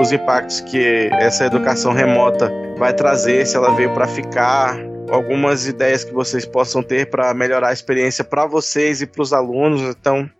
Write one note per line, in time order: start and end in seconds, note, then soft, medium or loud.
0.00 1.11 F3 medium
0.00 0.32 C4 soft
0.00 0.72 F4 soft
0.00 1.07 A4 soft
0.00 0.68 F5 medium
0.34 1.06 C4 soft
0.74 1.07 F4 soft
1.12 3.68 G2 soft
1.12 3.17 G5 medium
1.51 3.21 A#3 soft
1.93 2.75 G3 soft
2.34 3.62 D#4 soft
2.76 3.61 G3 soft
3.23 3.72 A#3 soft
3.67 7.73 A#2 soft
3.67 7.74 F3 soft
3.67 7.67 A#5 medium
3.72 5.07 D4 soft
3.72 5.14 F4 soft
3.76 5.08 A#4 soft
5.08 9.12 A#4 soft
5.14 9.18 D5 soft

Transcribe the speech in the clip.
os impactos que essa educação remota vai trazer, se ela veio para ficar, algumas ideias que vocês possam ter para melhorar a experiência para vocês e para os alunos. Então,